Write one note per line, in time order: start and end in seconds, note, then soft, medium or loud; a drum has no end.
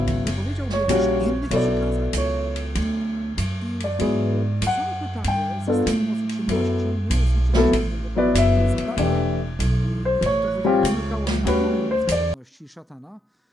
0.00 0.25 G#1 medium
0.00 0.27 C#3 medium
0.00 0.27 F#3 soft
0.00 0.28 B3 medium
0.00 0.28 E4 medium
0.07 kick soft
0.07 ride soft
0.26 0.87 F#1 medium
0.26 ride medium
0.69 1.49 C#5 medium
0.69 snare soft
0.88 1.49 A#1 medium
0.88 1.28 G3 medium
0.88 1.28 A#3 medium
0.88 1.29 C#4 medium
0.88 1.29 F#4 medium
0.88 hi-hat pedal medium
0.88 ride medium
1.51 2.12 B1 medium
1.51 3.26 F#3 soft
1.51 3.27 B3 soft
1.51 3.27 E4 soft
1.51 3.27 A4 medium
1.51 1.55 C#5 medium
1.51 ride medium
1.56 2.12 D5 medium
2.13 2.74 C#2 medium
2.13 hi-hat pedal medium
2.13 ride medium
2.17 2.57 C#5 medium
2.56 ride soft
2.75 3.36 D2 medium
2.75 ride medium
3.38 3.98 F#2 medium
3.38 hi-hat pedal soft
3.38 ride medium
3.80 4.60 D5 medium
3.80 ride soft
3.99 4.61 G#2 medium
3.99 4.38 F#3 soft
3.99 4.39 B3 soft
3.99 4.39 E4 soft
3.99 4.39 G#4 medium
3.99 ride medium
4.61 5.22 F#2 medium
4.61 hi-hat pedal medium
4.61 ride medium
4.67 5.23 F#5 medium
5.24 5.85 G2 medium
5.24 5.53 G5 medium
5.24 ride medium
5.67 5.85 B3 medium
5.67 5.85 D4 soft
5.67 5.86 F4 soft
5.67 5.86 A4 medium
5.86 6.47 A2 medium
5.86 hi-hat pedal soft
5.86 ride medium
6.29 ride soft
6.48 7.09 F#2 medium
6.48 6.88 F#3 soft
6.48 6.88 B3 soft
6.48 6.88 E4 soft
6.48 6.89 A4 soft
6.48 ride medium
7.10 7.71 B1 medium
7.10 hi-hat pedal medium
7.10 ride medium
7.53 7.72 F#3 medium
7.53 7.72 B3 medium
7.53 7.73 E4 medium
7.53 7.73 A4 medium
7.53 snare medium
7.72 8.33 A1 medium
7.72 ride medium
8.16 8.94 F#3 medium
8.16 8.95 B3 medium
8.16 8.95 E4 medium
8.16 8.95 B4 medium
8.16 8.36 D5 medium
8.34 8.75 F#1 medium
8.34 9.38 E5 medium
8.34 hi-hat pedal medium
8.34 ride medium
8.77 muted upright bass stroke soft
8.77 ride soft
8.97 9.58 E1 medium
8.97 9.36 E3 medium
8.97 9.37 A3 soft
8.97 9.37 D4 medium
8.97 9.37 G4 medium
8.97 ride medium
9.59 10.20 B1 medium
9.59 hi-hat pedal soft
9.59 ride medium
10.05 10.23 C5 medium
10.21 10.82 A1 medium
10.21 ride medium
10.26 11.25 C#5 medium
10.65 10.82 G3 medium
10.65 10.83 C4 medium
10.65 10.83 F4 medium
10.65 10.83 G4 medium
10.83 11.44 C#2 medium
10.83 hi-hat pedal medium
10.83 ride medium
11.27 snare medium
11.27 ride soft
11.45 12.06 D2 medium
11.45 11.85 G3 medium
11.45 11.85 C#4 medium
11.45 11.85 F#4 medium
11.45 11.86 B4 medium
11.45 ride medium
11.91 12.09 C5 medium
12.07 12.34 E2 medium
12.07 hi-hat pedal medium
12.07 ride medium
12.12 12.34 D5 medium